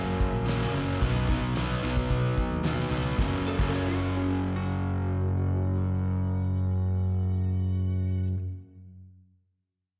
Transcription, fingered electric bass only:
0.00 0.14 F#2 medium
0.33 0.65 A#1 medium
0.74 0.95 F#1 medium
1.02 1.34 B1 medium
1.41 1.74 B1 medium
1.82 2.04 B1 medium
2.10 2.31 B2 loud
2.51 2.83 D#2 medium
2.91 3.12 C#2 medium
3.19 3.33 F#1 medium
3.59 8.32 F#1 medium

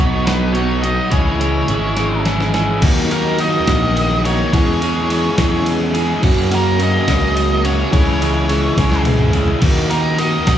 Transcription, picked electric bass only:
0.00 0.98 B1 medium
1.12 1.62 C#2 medium
1.69 2.69 G#1 medium
2.82 3.57 D#2 loud
3.67 4.42 A#1 loud
4.54 5.28 E2 medium
5.38 6.13 E2 loud
6.23 6.97 F#2 medium
7.08 7.82 C#2 loud
7.93 8.67 C#2 medium
8.77 9.52 C#2 loud
9.62 10.37 D#2 medium
10.47 10.57 A#1 loud

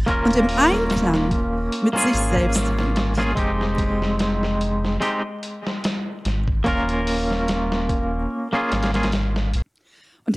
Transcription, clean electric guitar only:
0.06 1.89 A#3 loud
0.06 1.89 C#4 medium
0.06 1.90 F4 medium
0.11 1.91 A#4 loud
1.93 3.12 A#3 medium
1.93 3.13 C#4 medium
1.93 3.13 F4 medium
1.98 3.14 G#4 loud
3.18 3.32 A#3 medium
3.18 3.32 C#4 medium
3.18 3.33 F4 medium
3.18 3.33 G#4 medium
3.35 4.96 G#3 medium
3.35 4.96 C4 medium
3.35 4.97 D#4 medium
3.35 4.98 G4 medium
5.00 5.21 G#3 medium
5.00 5.21 C4 medium
5.00 5.22 D#4 medium
5.00 5.22 G4 medium
6.64 8.47 A#3 loud
6.64 8.47 C#4 medium
6.64 8.48 F4 medium
6.64 8.49 A#4 loud
8.53 8.89 A#3 medium
8.53 8.90 C#4 medium
8.53 8.90 F4 medium
8.53 8.90 G#4 loud
8.94 9.10 A#3 medium
8.94 9.11 C#4 medium
8.94 9.11 F4 medium
8.94 9.11 G#4 medium

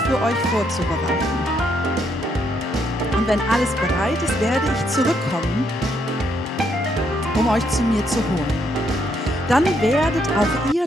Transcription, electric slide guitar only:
0.07 0.31 G4 medium
0.33 0.44 A#4 medium
0.46 0.96 C5 medium
0.96 1.07 A#4 medium
1.09 1.21 A#4 medium
1.22 1.46 G4 medium
1.47 1.59 D#4 medium
1.60 1.97 F4 loud
3.14 3.38 G4 medium
3.40 3.51 A4 medium
3.52 3.77 C5 medium
3.78 4.27 D5 loud
4.29 4.54 C5 medium
4.55 4.67 A4 medium
4.68 4.92 G4 medium
4.94 5.06 A4 medium
5.07 5.43 C5 medium
6.60 6.71 G5 medium
6.73 6.84 F5 medium
6.86 6.97 D#5 medium
6.98 7.10 C5 medium
7.11 7.22 G4 medium
7.25 7.36 F4 medium
7.37 7.49 D#4 medium
7.49 7.61 C4 medium
7.62 8.73 C4 medium
9.67 9.78 G5 loud
9.79 9.91 F5 medium
9.93 10.04 D#5 medium
10.05 10.16 C5 medium
10.18 10.29 G4 medium
10.31 10.42 F4 medium
10.44 10.55 D#4 medium
10.56 10.67 C4 medium
10.69 10.73 C4 medium

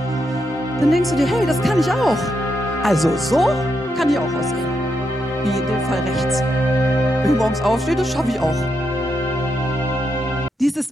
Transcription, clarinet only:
0.08 0.85 D#4 medium
0.84 1.61 F4 medium
1.60 3.14 G#4 medium
3.12 3.89 G4 medium
3.88 5.03 F4 medium
5.02 6.17 G4 medium
6.15 7.28 C5 medium
7.29 7.69 G#4 medium
7.67 8.16 G4 medium
8.43 9.59 F4 medium
9.57 9.96 D#4 medium
9.95 10.48 C#4 soft

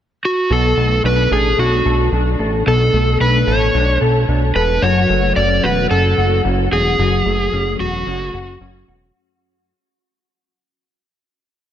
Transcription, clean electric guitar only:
0.50 2.65 B2 medium
0.50 1.31 A4 medium
0.77 2.92 A3 medium
1.04 1.57 D4 medium
1.31 1.85 A4 medium
1.59 2.11 D4 medium
1.86 2.39 A4 medium
2.12 3.19 D4 medium
2.39 2.66 A4 medium
2.66 4.82 B2 medium
2.66 3.47 A4 medium
2.93 5.09 A3 medium
3.20 3.73 D4 medium
3.47 4.01 A4 medium
3.74 4.27 D4 medium
4.01 4.55 A4 medium
4.28 4.88 D4 medium
4.55 4.82 A4 medium
4.82 6.98 F#2 medium
4.82 5.62 F#4 medium
5.09 7.25 A3 medium
5.36 5.90 C#4 medium
5.63 6.17 F#4 medium
5.90 6.44 C#4 medium
6.17 6.71 F#4 medium
6.44 7.52 C#4 medium
6.71 6.99 F#4 medium
6.99 9.70 F#2 medium
6.99 7.79 F#4 medium
7.25 9.70 A3 medium
7.52 8.06 C#4 medium
7.79 8.33 F#4 medium
8.07 8.60 C#4 medium
8.33 8.87 F#4 medium
8.61 9.70 C#4 medium
8.88 9.70 F#4 medium

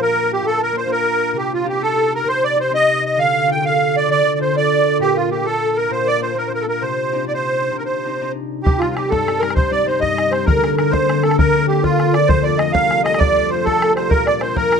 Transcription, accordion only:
0.02 0.32 A#4 medium
0.33 0.46 G4 medium
0.46 0.61 A4 medium
0.63 0.76 A#4 medium
0.77 0.91 C5 medium
0.92 1.37 A#4 medium
1.38 1.52 G4 medium
1.54 1.67 F4 medium
1.69 1.82 G4 medium
1.83 2.13 A4 medium
2.15 2.28 A#4 medium
2.28 2.44 C5 loud
2.44 2.58 D5 medium
2.60 2.72 C5 medium
2.75 3.04 D#5 loud
3.06 3.19 D#5 medium
3.19 3.50 F5 loud
3.51 3.65 G5 medium
3.65 3.96 F5 medium
3.97 4.10 D5 medium
4.11 4.33 D5 loud
4.35 4.39 D5 medium
4.42 4.56 C5 medium
4.57 4.98 D5 loud
5.01 5.17 G4 loud
5.16 5.30 F4 medium
5.31 5.46 G4 medium
5.46 5.77 A4 medium
5.77 5.91 A#4 medium
5.92 6.08 C5 medium
6.07 6.21 D5 loud
6.22 6.37 C5 medium
6.38 6.49 A#4 medium
6.48 6.52 C5 medium
6.55 6.64 A#4 medium
6.61 6.66 A4 medium
6.69 6.83 A#4 medium
6.82 7.25 C5 medium
7.28 7.33 D5 medium
7.34 7.77 C5 medium
7.78 7.83 A#4 medium
7.86 8.32 C5 medium
8.63 8.80 G4 medium
8.79 8.95 F4 medium
8.95 9.10 G4 medium
9.10 9.41 A4 medium
9.39 9.53 A#4 medium
9.55 9.72 C5 medium
9.72 9.87 D5 medium
9.87 10.00 C5 medium
10.01 10.32 D#5 medium
10.31 10.45 C5 medium
10.46 10.75 A#4 medium
10.77 10.92 A#4 medium
10.91 11.23 C5 medium
11.23 11.36 A4 medium
11.38 11.66 A#4 loud
11.68 11.83 G4 medium
11.83 12.14 F4 medium
12.13 12.28 D5 medium
12.28 12.44 C5 loud
12.43 12.59 D5 medium
12.58 12.72 D#5 medium
12.73 13.02 F5 medium
13.04 13.19 D#5 loud
13.18 13.50 D5 loud
13.50 13.65 C5 medium
13.65 13.93 A4 loud
13.96 14.11 C5 medium
14.10 14.26 A#4 medium
14.27 14.41 D5 medium
14.41 14.56 C5 medium
14.56 14.80 A#4 medium

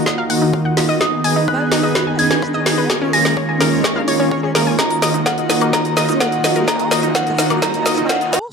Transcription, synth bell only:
0.00 0.91 F#5 loud
1.01 1.43 D#6 loud
1.48 2.09 F#6 medium
2.19 3.04 G#6 loud
3.13 4.69 A#6 medium
4.79 5.21 A#5 medium
5.26 5.71 F#5 medium
5.73 6.16 A#5 medium
6.20 6.66 F#5 medium
6.68 7.10 A#5 loud
7.15 7.60 F#5 medium
7.62 8.05 A#5 medium
8.09 8.39 F#5 medium

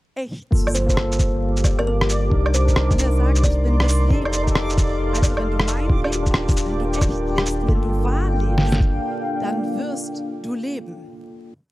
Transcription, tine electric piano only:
0.51 0.85 A#3 medium
0.51 0.86 F4 medium
0.55 0.87 A4 medium
0.86 2.28 A#3 medium
0.86 2.30 F4 medium
0.94 2.32 A4 medium
2.30 2.64 D4 medium
2.30 2.65 D#4 medium
2.30 2.66 A#4 medium
2.65 4.07 D4 medium
2.65 4.07 D#4 medium
2.73 4.11 A#4 medium
4.08 4.42 D#4 medium
4.08 4.44 G4 medium
4.08 4.45 A4 medium
4.43 5.86 D#4 medium
4.48 5.88 G4 medium
4.48 5.90 A4 loud
5.88 6.22 D4 medium
5.88 6.23 F4 medium
5.88 6.24 G4 medium
6.23 6.96 D4 medium
6.27 7.00 F4 medium
6.27 7.02 G4 medium
6.98 7.65 D4 medium
6.98 7.67 F4 medium
7.06 7.69 G4 medium
7.63 10.65 A#3 medium
7.69 10.71 F4 medium
7.75 10.77 A4 medium

